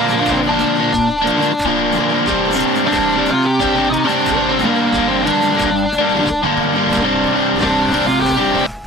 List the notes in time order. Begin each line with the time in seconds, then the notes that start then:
Already playing: A#2 D3 F3 A#3 D4 A#4
0.17 D3 F3 A#3
0.21 D4
0.31 C4 C5
0.47 A#2 D3 F3 A#3 D4 D5
0.51 D4
0.78 D3 F3 A#3 D4
0.93 muted overdriven electric guitar stroke
1.22 F3 A#3 D4
1.37 D3 F3 A#3 D4
1.52 muted overdriven electric guitar stroke
1.65 A#2 D3 F3 A#3 D4
1.96 D3 F3 A#3 D4
2.11 F3 A#3 D4
2.26 C3 G3 C4 D4
2.55 C3 G3 C4 D4
2.85 C3 G3 C4 D4 D5
3.15 C3 G3 C4 D4
3.31 F4 F5, muted overdriven electric guitar stroke
3.45 G4 G5
3.60 G3 C4 D4
3.75 C3 G3 C4
3.79 D4
3.90 D#4 D#5, muted overdriven electric guitar stroke
4.04 C3 G3 C4 D4 D5
4.34 C3 G3 C4 D4
4.49 G3 C4 D4 C5
4.62 G2 D3 G3 A#3 A#4
4.67 D4
4.95 D3 G3 A#3 D4
5.08 C4 C5
5.23 G2 D3 G3 A#3 D4 D5
5.27 D4
5.54 D3 G3 A#3 D4
5.71 muted overdriven electric guitar stroke
5.99 G3 A#3 D4
6.13 D3 G3 A#3 D4
6.29 muted overdriven electric guitar stroke
6.43 G2 D3 G3 A#3 D4
6.74 D3 G3 A#3 D4
6.89 G3 A#3 D4
7.02 C3 G3 C4 D4
7.32 C3 G3 C4 D4
7.61 C3 G3 C4 D4 D5
7.92 C3 G3 C4 D4
8.07 F4 F5, muted overdriven electric guitar stroke
8.21 G4 G5
8.37 G3 C4 D4
8.52 C3 G3 C4 D4